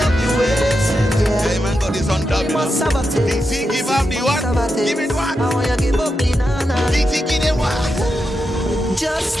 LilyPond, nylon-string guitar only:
\new Staff \with { instrumentName = "Nylon-string guitar" } { \time 4/4 \key fis \major \tempo 4 = 107 <a c' e' g' c''>4. <a c' e' g' b'>2~ <a c' e' g' b'>8 | <fis cis' dis' eis' ais'>4. <fis cis' dis' eis' ais'>2~ <fis cis' dis' eis' ais'>8 | <cis' e' fis' gis' a'>4. <cis' e' fis' gis' a'>2~ <cis' e' fis' gis' a'>8 | <gis b dis' fis' ais'>1 | }